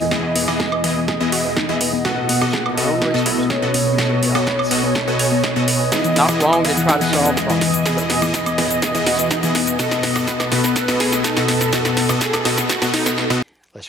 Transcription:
Already playing: E3 B3 G#4 D#5
0.11 E3 B3 E4 G#4 D#5, kick, snare
0.24 B3
0.36 B3, open hi-hat
0.48 E3 B3 E4 G#4 D#5, high woodblock
0.60 G#4, kick, snare
0.72 B3, high woodblock
0.84 E3 B3 E4 G#4 D#5, open hi-hat
0.96 B3
1.08 G#4, kick, snare
1.21 E3 B3 E4 G#4 D#5
1.32 F#4, open hi-hat
1.45 B3
1.57 D#4, kick, snare
1.69 E3 B3 E4 G#4 D#5
1.81 B3, open hi-hat
1.93 B3
2.05 B2 B3 F#4 A4 D#5 F#5, kick, snare
2.17 B3
2.29 B3, open hi-hat
2.41 B2 B3 F#4 A4 D#5, high woodblock
2.53 G#4, kick, snare
2.66 B3, high woodblock
2.77 B2 B3 F#4 A4 D#5, open hi-hat
2.90 B3
3.02 F#4, kick, snare
3.14 B2 B3 F#4 A4 D#5
3.26 E4, open hi-hat
3.38 B3
3.50 C#4 C#5, kick, snare
3.62 B2 B3 F#4 A4 D#5
3.74 B3, open hi-hat
3.87 B3
3.98 B2 B3 F#4 A4 D#5 G#5, kick, snare
4.11 B3
4.23 B3, open hi-hat
4.35 B2 B3 F#4 A4 D#5, high woodblock
4.47 B4, kick, snare
4.59 B3, high woodblock
4.71 B2 B3 F#4 A4 D#5, open hi-hat
4.83 B3
4.95 A4, kick, snare
5.08 B2 B3 F#4 A4 D#5
5.19 C#5, open hi-hat
5.32 B3
5.44 D#5, kick, snare
5.56 B2 B3 F#4 A4 D#5
5.68 B3, open hi-hat
5.80 B3
5.92 E3 B3 D#4 E4 G#4 D#5, kick, snare, closed hi-hat, shaker
6.04 E3, closed hi-hat, shaker
6.16 E3, snare, open hi-hat
6.29 E3 B3 E4 G#4 D#5, closed hi-hat, high woodblock, shaker
6.40 E4, kick, snare, closed hi-hat, shaker
6.53 E3, closed hi-hat, high woodblock, shaker
6.65 E3 B3 E4 G#4 D#5 F#5, snare, open hi-hat
6.77 E3, closed hi-hat, shaker
6.89 D#4, kick, snare, closed hi-hat, shaker
7.01 E3 B3 E4 G#4 D#5, closed hi-hat, shaker
7.13 C#4, snare, open hi-hat
7.25 E3, closed hi-hat, shaker
7.37 G#3 D#5, kick, snare, closed hi-hat, shaker
7.50 E3 B3 E4 G#4 D#5, closed hi-hat, shaker
7.61 E3, snare, open hi-hat
7.74 E3, closed hi-hat, shaker
7.86 E3 B3 E4 G#4 D#5, kick, snare, closed hi-hat, shaker
7.98 B3, closed hi-hat, shaker
8.10 B3, snare, open hi-hat
8.22 E3 B3 E4 G#4 D#5, closed hi-hat, high woodblock, shaker
8.34 G#4, kick, snare, closed hi-hat, shaker
8.46 B3, closed hi-hat, high woodblock, shaker
8.58 E3 B3 E4 G#4 D#5, snare, open hi-hat
8.70 B3, closed hi-hat, shaker
8.82 G#4, kick, snare, closed hi-hat, shaker
8.95 E3 B3 E4 G#4 D#5, closed hi-hat, shaker
9.06 F#4, snare, open hi-hat
9.19 B3, closed hi-hat, shaker
9.31 D#4, kick, snare, closed hi-hat, shaker
9.43 E3 B3 E4 G#4 D#5, closed hi-hat, shaker
9.55 B3, snare, open hi-hat
9.67 B3, closed hi-hat, shaker
9.79 B2 B3 F#4 A4 D#5, kick, snare, closed hi-hat, shaker
9.91 B3, snare, closed hi-hat, shaker
10.03 B3, snare, open hi-hat
10.16 B2 B3 F#4 A4 D#5, snare, high woodblock, shaker
10.27 B4, kick, snare, closed hi-hat, shaker
10.40 B3, snare, closed hi-hat, high woodblock, shaker
10.52 B2 B3 F#4 A4 B4 D#5, snare, open hi-hat
10.64 B3, snare, closed hi-hat, shaker
10.76 A4, kick, snare, closed hi-hat, shaker
10.88 B2 B3 F#4 A4 D#5, snare, closed hi-hat, shaker
11.00 G#4, snare, open hi-hat
11.12 B3, snare, closed hi-hat, shaker
11.24 D#4 A4, kick, snare, closed hi-hat, shaker
11.37 B2 B3 F#4 A4 D#5, snare, closed hi-hat, shaker
11.48 B3, snare, open hi-hat
11.61 B3, snare, shaker
11.73 B2 B3 F#4 A4 D#5, kick, snare, closed hi-hat, shaker
11.85 B3, snare, closed hi-hat, shaker
11.97 B3, snare, open hi-hat
12.09 B2 B3 F#4 A4 D#5, snare, high woodblock, shaker
12.21 G#4, kick, snare, closed hi-hat, shaker
12.33 B3, snare, closed hi-hat, high woodblock, shaker
12.45 B2 B3 F#4 A4 D#5, snare, open hi-hat
12.58 B3, snare, closed hi-hat, shaker
12.69 F#4, kick, snare, closed hi-hat, shaker
12.82 B2 B3 F#4 A4 D#5, snare, closed hi-hat, shaker
12.94 D#4, snare, open hi-hat
13.06 B3, snare, shaker
13.18 snare
13.30 B2 B3 F#4 A4 D#5, snare

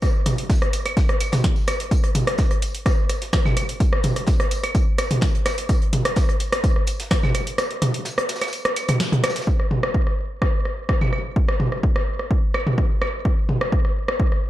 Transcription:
0.02 kick, cross-stick, closed hi-hat, tambourine
0.26 cross-stick, closed hi-hat, mid tom, tambourine
0.38 closed hi-hat
0.50 kick, snare, closed hi-hat, tambourine
0.62 cross-stick, closed hi-hat
0.73 closed hi-hat, tambourine
0.86 cross-stick, closed hi-hat, claves
0.97 kick, snare, closed hi-hat, tambourine
1.09 cross-stick, closed hi-hat
1.20 closed hi-hat, tambourine, claves
1.32 cross-stick, snare, closed hi-hat, mid tom, tambourine
1.44 kick, snare, closed hi-hat
1.56 tambourine
1.67 cross-stick, closed hi-hat, tambourine, claves
1.80 closed hi-hat
1.91 kick, closed hi-hat, tambourine
2.04 cross-stick, closed hi-hat
2.15 closed hi-hat, mid tom, tambourine
2.27 cross-stick, closed hi-hat
2.38 kick, snare, closed hi-hat, tambourine
2.51 cross-stick, closed hi-hat
2.62 closed hi-hat, tambourine
2.75 closed hi-hat
2.86 kick, cross-stick, closed hi-hat, tambourine
3.09 cross-stick, closed hi-hat, tambourine
3.22 snare, closed hi-hat
3.33 kick, cross-stick, snare, closed hi-hat, tambourine
3.45 snare, mid tom, claves
3.57 cross-stick, closed hi-hat, tambourine, claves
3.69 closed hi-hat
3.80 kick, closed hi-hat, tambourine
3.93 cross-stick
4.03 closed hi-hat, mid tom, tambourine
4.16 cross-stick, closed hi-hat
4.27 kick, snare, closed hi-hat, tambourine
4.40 cross-stick, closed hi-hat
4.51 closed hi-hat, tambourine
4.63 cross-stick, closed hi-hat, claves
4.75 kick, closed hi-hat, tambourine
4.98 cross-stick, closed hi-hat, tambourine, claves
5.11 closed hi-hat, mid tom
5.21 kick, cross-stick, snare, closed hi-hat, tambourine
5.35 closed hi-hat
5.46 cross-stick, snare, closed hi-hat, tambourine, claves
5.58 closed hi-hat
5.69 kick, cross-stick, closed hi-hat, tambourine
5.82 closed hi-hat
5.93 closed hi-hat, mid tom, tambourine
6.05 cross-stick, closed hi-hat
6.16 kick, snare, closed hi-hat, tambourine
6.29 cross-stick, closed hi-hat
6.40 closed hi-hat, tambourine
6.52 cross-stick, closed hi-hat
6.64 kick, closed hi-hat, tambourine
6.76 cross-stick
6.87 closed hi-hat, tambourine
7.00 snare, closed hi-hat
7.11 kick, cross-stick, snare, closed hi-hat, tambourine
7.23 snare, mid tom, claves
7.35 cross-stick, closed hi-hat, tambourine, claves
7.47 closed hi-hat
7.58 cross-stick, closed hi-hat, tambourine
7.71 closed hi-hat
7.82 cross-stick, closed hi-hat, mid tom, tambourine
7.94 closed hi-hat
8.05 snare, closed hi-hat, tambourine
8.18 cross-stick, closed hi-hat
8.29 snare, closed hi-hat, tambourine
8.36 snare, tambourine
8.41 cross-stick, snare, closed hi-hat, tambourine, claves
8.47 snare, tambourine
8.53 closed hi-hat, tambourine
8.65 cross-stick, closed hi-hat
8.76 closed hi-hat, tambourine, claves
8.88 cross-stick, closed hi-hat, mid tom, claves
9.00 snare, closed hi-hat, tambourine
9.12 closed hi-hat, mid tom
9.24 cross-stick, snare, closed hi-hat, tambourine, claves
9.30 snare, tambourine
9.35 snare, closed hi-hat, tambourine
9.41 snare, tambourine
9.47 kick
9.60 cross-stick
9.71 mid tom
9.83 cross-stick
9.94 kick
10.07 cross-stick
10.42 kick, cross-stick
10.65 cross-stick
10.89 kick, cross-stick
11.01 mid tom, claves
11.13 cross-stick, claves
11.36 kick
11.48 cross-stick
11.60 mid tom
11.72 cross-stick
11.83 kick
11.96 cross-stick
12.19 cross-stick
12.31 kick
12.54 cross-stick, claves
12.67 mid tom
12.78 kick, cross-stick
13.02 cross-stick, claves
13.25 kick, cross-stick
13.49 mid tom
13.61 cross-stick
13.72 kick
13.85 cross-stick
14.08 cross-stick
14.20 kick
14.32 cross-stick

